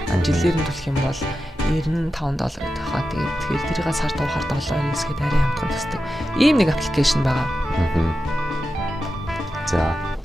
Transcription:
Already playing: A2 D3 A3 E4 A4
0.07 E3 A4, kick, snare, low agogo, maracas
0.20 D3 D4
0.32 F#3 F#4, snare, high conga, low conga, maracas
0.45 A4, snare, low agogo
0.57 G1 B3 D4 G4 B4 D5, kick, snare, low conga, low agogo, maracas
0.96 G1 B3 D4 G4 B4 D5, kick, snare, low conga, low agogo, maracas
1.21 G1 B3 D4 G4 B4 D5, kick, snare, low conga, low agogo, maracas
1.59 G1 B3 D4 G4 B4 D5, kick, snare, low conga, low agogo, maracas
2.61 D2 D3 A3 E4 E5, kick
2.86 G3 A3 E4 D6, snare, low agogo
2.99 D2 D6
3.13 A3 D4 B4, kick
3.26 D6, snare, low agogo
3.38 D2 E4 D6
3.52 C#4 A4 D6
3.64 A2 E4 E5, kick, snare, low agogo
3.76 D2
3.90 C#4 E4 A4 D6
4.03 snare
4.15 E2 D4 B4, kick, snare, low agogo
4.29 E5
4.40 B2 D6, snare
4.53 muted clean electric guitar stroke, snare, low agogo
4.66 A1 E3 A3 C#4 E4 E5, muted nylon-string guitar stroke, kick
4.80 A5
4.93 G3 C#4 E4 D6, snare, low agogo
5.06 A1 D6
5.18 E3 E4 B4, kick
5.30 D6, snare, low agogo
5.42 A1 C#4 D6
5.56 C#4 A4 D6
5.68 A2 E4 E5, kick, snare, low agogo
5.81 A1
5.96 G3 E4, muted nylon-string guitar stroke
6.20 A2 E3 A3, kick, snare, low agogo
6.25 E4
6.34 D6
6.47 C#4 C#6
6.59 A5, snare, low agogo
6.71 D2 D3 A3 E4 E5, kick
6.85 A5, snare
6.97 G3 A3 E4, snare, low agogo
7.10 D2 D6
7.23 D4 B4, muted nylon-string guitar stroke, kick
7.35 D6, snare, low agogo
7.48 D2 E4 D6
7.62 C#4 A4 D6
7.73 A2 E5, muted nylon-string guitar stroke, kick, snare, low agogo
7.87 D2
8.00 C#4 E4 A4 D6
8.25 D3 A3 D4 B4, kick, snare, low agogo
8.38 D6
8.51 E4 D6, snare
8.63 A5, snare, low agogo
8.75 G1 G2 G3 B3 D4 E4 G5, kick
8.88 B5
9.01 D4 D6, snare, low agogo
9.14 G1 D6
9.27 G3 E4, kick, snare
9.39 D6, snare, low agogo
9.52 G1 G3 B3 D4 D6
9.66 D6
9.77 D3 D4 G5, kick, snare, low agogo
9.91 G1
10.04 G4 D6, snare

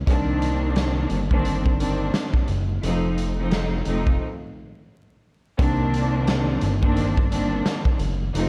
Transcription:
0.06 C2 D#3 A#3 C4 D4, kick, closed hi-hat
0.42 closed hi-hat
0.76 snare, closed hi-hat
1.10 G1, closed hi-hat
1.30 D#3 A#3 C4 D4, kick
1.45 closed hi-hat
1.66 kick
1.79 D#3 A#3 C4 D4, closed hi-hat
2.14 snare, closed hi-hat
2.34 kick
2.48 F#1, closed hi-hat
2.83 F1 F3 A3 C4 D#4, closed hi-hat
3.18 closed hi-hat
3.38 F3 A3 C4 D#4
3.51 snare, closed hi-hat
3.85 F1 F3 A3 C4 D#4, closed hi-hat
4.07 kick
5.58 C2 D#3 A#3 C4 D4, kick, closed hi-hat
5.94 closed hi-hat
6.27 snare, closed hi-hat
6.61 G1, closed hi-hat
6.82 D#3 A#3 C4 D4, kick
6.96 closed hi-hat
7.17 kick
7.31 D#3 A#3 C4 D4, closed hi-hat
7.66 snare, closed hi-hat
7.85 kick
7.99 F#1, closed hi-hat
8.35 F1 F3 A3 C4 D#4, closed hi-hat

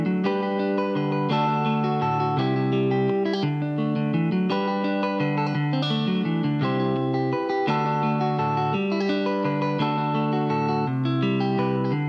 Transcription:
Already playing: A3 D4
0.06 F#3
0.24 G3 D4 G4 B4
0.43 G4
0.59 D4
0.78 B4
0.95 D3 B4
1.12 B4
1.29 D3 A3 D4 F#4 A4
1.48 D4
1.66 A3
1.84 F#4
2.01 A2 A4
2.20 F#4
2.37 C3 G3 E4 G4, muted clean electric guitar stroke
2.56 E4
2.73 G3
2.91 G4
3.10 muted clean electric guitar stroke
3.26 E4
3.33 G4
3.43 D3
3.62 D4
3.78 A3
3.96 D3
4.14 E3
4.32 F#3
4.50 G3 D4 G4 B4
4.68 G4
4.84 D4
5.03 B4
5.20 D3 B4
5.38 A4
5.46 B4
5.55 D3
5.73 C4
5.82 D4
5.90 A3
6.07 F#3
6.25 E3
6.44 D3
6.61 C3 G3 E4 G4 C5
6.79 E4
6.96 muted clean electric guitar stroke
7.14 G4
7.33 B4
7.49 G4
7.67 D3 A3 D4 F#4 A4
7.86 D4
8.03 A3
8.21 F#4
8.39 A2 A4
8.57 F#4
8.74 G3
8.92 E4
9.00 G4
9.09 D4
9.26 B4
9.44 D3 B4
9.62 B4
9.79 D3 A3 D4 F#4 A4
9.98 D4
10.14 A3
10.33 F#4
10.50 A2 A4
10.69 F#4
10.87 C3
11.05 E4
11.23 G3
11.41 G4
11.58 C3 B4
11.84 G4
11.92 D3

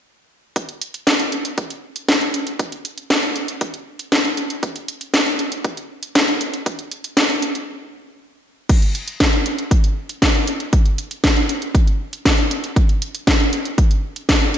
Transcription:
0.56 kick, closed hi-hat
0.69 closed hi-hat
0.81 closed hi-hat
0.94 closed hi-hat
1.07 kick, snare, closed hi-hat
1.20 closed hi-hat
1.32 closed hi-hat
1.45 closed hi-hat
1.58 kick, closed hi-hat
1.70 closed hi-hat
1.96 closed hi-hat
2.09 kick, snare, closed hi-hat
2.21 closed hi-hat
2.34 closed hi-hat
2.47 closed hi-hat
2.59 kick, closed hi-hat
2.72 closed hi-hat
2.85 closed hi-hat
2.98 closed hi-hat
3.10 kick, snare, closed hi-hat
3.23 closed hi-hat
3.36 closed hi-hat
3.48 closed hi-hat
3.61 kick, closed hi-hat
3.74 closed hi-hat
3.99 closed hi-hat
4.12 kick, snare, closed hi-hat
4.25 closed hi-hat
4.37 closed hi-hat
4.50 closed hi-hat
4.63 kick, closed hi-hat
4.76 closed hi-hat
4.88 closed hi-hat
5.01 closed hi-hat
5.14 kick, snare, closed hi-hat
5.26 closed hi-hat
5.39 closed hi-hat
5.52 closed hi-hat
5.64 kick, closed hi-hat
5.77 closed hi-hat
6.03 closed hi-hat
6.15 kick, snare, closed hi-hat
6.28 closed hi-hat
6.41 closed hi-hat
6.54 closed hi-hat
6.66 kick, closed hi-hat
6.79 closed hi-hat
6.92 closed hi-hat
7.04 closed hi-hat
7.17 kick, snare, closed hi-hat
7.30 closed hi-hat
7.42 closed hi-hat
7.55 closed hi-hat
8.69 kick, closed hi-hat, crash
8.82 closed hi-hat
8.95 closed hi-hat
9.08 closed hi-hat
9.20 kick, snare, closed hi-hat
9.33 closed hi-hat
9.46 closed hi-hat
9.59 closed hi-hat
9.71 kick, closed hi-hat
9.84 closed hi-hat
10.09 closed hi-hat
10.22 kick, snare, closed hi-hat
10.35 closed hi-hat
10.47 closed hi-hat
10.60 closed hi-hat
10.73 kick, closed hi-hat
10.86 closed hi-hat
10.98 closed hi-hat
11.11 closed hi-hat
11.24 kick, snare, closed hi-hat
11.37 closed hi-hat
11.49 closed hi-hat
11.62 closed hi-hat
11.75 kick, closed hi-hat
11.87 closed hi-hat
12.13 closed hi-hat
12.25 kick, snare, closed hi-hat
12.38 closed hi-hat
12.51 closed hi-hat
12.64 closed hi-hat
12.76 kick, closed hi-hat
12.89 closed hi-hat
13.02 closed hi-hat
13.15 closed hi-hat
13.27 kick, snare, closed hi-hat
13.40 closed hi-hat
13.53 closed hi-hat
13.65 closed hi-hat
13.78 kick, closed hi-hat
13.91 closed hi-hat
14.16 closed hi-hat
14.29 kick, snare, closed hi-hat
14.42 closed hi-hat
14.54 closed hi-hat

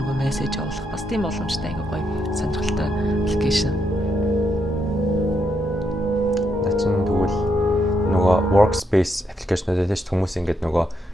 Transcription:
Already playing: G#1 D#2 G#3 D#4 G#4 G#5
1.82 F#4
2.88 G#1 D#2 G#4
3.91 A#4
4.96 B4
6.53 A#4
7.04 G#4
8.05 A#4

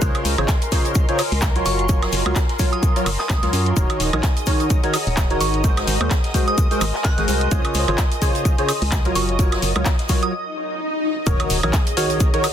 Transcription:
Already playing: A#4 D#5 G#5 C6
0.01 C#2 C#3 F4 G#4 C5 C#5, kick, closed hi-hat, shaker
0.15 closed hi-hat, high woodblock
0.25 C#2, open hi-hat, shaker
0.38 G#1 C#3 F4 G#4 C5 C#5, closed hi-hat, high woodblock
0.48 kick, snare, clap, closed hi-hat, shaker
0.62 closed hi-hat
0.72 C#3 F4 G#4 C5 C#5, kick, open hi-hat, shaker
0.85 closed hi-hat
0.95 kick, closed hi-hat, shaker
1.09 C#3 F4 G#4 C5 C#5, closed hi-hat
1.19 open hi-hat, high woodblock, shaker
1.32 C#2, open hi-hat
1.42 kick, snare, clap, closed hi-hat, shaker
1.56 F#3 F4 F#4 A#4 C#5, closed hi-hat
1.66 F#1 C#6, open hi-hat, shaker
1.79 closed hi-hat
1.89 F#3 F4 F#4 A#4 C#5, kick, closed hi-hat, shaker
2.02 snare, closed hi-hat, high woodblock
2.12 F#1, open hi-hat, shaker
2.26 C#2 F#3 F4 F#4 A#4 C#5, closed hi-hat, high woodblock
2.36 kick, snare, clap, closed hi-hat, shaker
2.49 snare, closed hi-hat
2.59 F#3 F4 F#4 A#4 C#5, kick, open hi-hat, shaker
2.72 D#6, closed hi-hat
2.83 kick, closed hi-hat, shaker
2.96 F#3 F4 F#4 A#4 C#5, closed hi-hat
3.06 F#1, open hi-hat, high woodblock, shaker
3.19 D#6, snare, clap
3.29 C#2, kick, snare, clap, closed hi-hat, shaker
3.42 C#2 F#3 F4 F#4 A#4 C#5, snare, closed hi-hat
3.53 F#2, open hi-hat, shaker
3.66 closed hi-hat
3.76 D#1 D#3 D#4 F#4 G#4 A#4 C#5 D#5 D#6, kick, closed hi-hat, shaker
3.90 closed hi-hat, high woodblock
4.00 D#1 C#5, open hi-hat, shaker
4.13 A#1 D#3 D#4 F#4 A#4 C#5, closed hi-hat, high woodblock
4.18 F#5
4.23 kick, snare, clap, closed hi-hat, shaker
4.37 closed hi-hat
4.46 D#3 D#4 F#4 A#4 C#5, kick, open hi-hat, shaker
4.60 A#5, closed hi-hat
4.70 kick, closed hi-hat, shaker
4.84 D#3 D#4 F#4 A#4 C#5, closed hi-hat
4.94 open hi-hat, high woodblock, shaker
5.07 D#1, open hi-hat
5.17 kick, snare, clap, closed hi-hat, shaker
5.30 D#3 D#4 F#4 A#4 C#5, closed hi-hat
5.41 G#1 C#6, open hi-hat, shaker
5.54 closed hi-hat
5.64 G#3 F#4 G#4 A#4 C5, kick, closed hi-hat, shaker
5.72 D#5
5.77 snare, closed hi-hat, high woodblock
5.87 G#1 G#5, open hi-hat, shaker
6.01 D#2 G#3 F#4 G#4 A#4 C5, closed hi-hat, high woodblock
6.10 kick, snare, clap, closed hi-hat, shaker
6.17 C6
6.24 snare, closed hi-hat
6.34 G#3 F#4 G#4 A#4 C5, kick, open hi-hat, shaker
6.48 D#6, closed hi-hat
6.58 kick, closed hi-hat, shaker
6.71 G#3 F#4 G#4 A#4 C5, closed hi-hat
6.81 G#1, open hi-hat, high woodblock, shaker
6.94 snare, clap
7.04 F#6, kick, snare, clap, closed hi-hat, shaker
7.18 G#1 G#3 F#4 G#4 A#4 C5, snare, closed hi-hat
7.28 C2, open hi-hat, shaker
7.41 closed hi-hat
7.51 C#2 C#3 F4 G#4 C5 C#5, kick, closed hi-hat, shaker
7.65 closed hi-hat, high woodblock
7.74 C#2, open hi-hat, shaker
7.88 G#1 C#3 F4 G#4 C5 C#5, closed hi-hat, high woodblock
7.98 kick, snare, clap, closed hi-hat, shaker
8.12 closed hi-hat
8.22 C#3 F4 G#4 C5 C#5, kick, open hi-hat, shaker
8.35 closed hi-hat
8.45 kick, closed hi-hat, shaker
8.58 C#3 F4 G#4 C5 C#5, closed hi-hat
8.69 open hi-hat, high woodblock, shaker
8.82 C#2, open hi-hat
8.92 kick, snare, clap, closed hi-hat, shaker
9.05 F#3 F4 F#4 A#4 C#5, closed hi-hat
9.15 F#1 C#6, open hi-hat, shaker
9.29 closed hi-hat
9.39 F#3 F4 F#4 A#4 C#5, kick, closed hi-hat, shaker
9.52 snare, closed hi-hat, high woodblock
9.62 F#1, open hi-hat, shaker
9.76 C#2 F#3 F4 F#4 A#4 C#5, closed hi-hat, high woodblock
9.85 kick, snare, clap, closed hi-hat, shaker
9.99 snare, closed hi-hat
10.09 F#3 F4 F#4 A#4 C#5, kick, open hi-hat, shaker
10.23 D#6, closed hi-hat
10.33 swell
11.27 D#1 D#3 D#4 F#4 G#4 A#4 C#5 D#5 D#6, kick, closed hi-hat, impact, shaker
11.40 C#5, closed hi-hat, high woodblock
11.50 D#1, open hi-hat, shaker
11.63 A#1 D#3 D#4 F#4 A#4 C#5, closed hi-hat, high woodblock
11.71 F#5, kick, snare, clap, closed hi-hat, shaker
11.87 closed hi-hat
11.97 D#3 D#4 F#4 A#4 C#5, open hi-hat, shaker
12.10 A#5, closed hi-hat
12.20 kick, closed hi-hat, shaker
12.34 D#3 D#4 F#4 A#4 C#5, closed hi-hat
12.44 open hi-hat, high woodblock, shaker

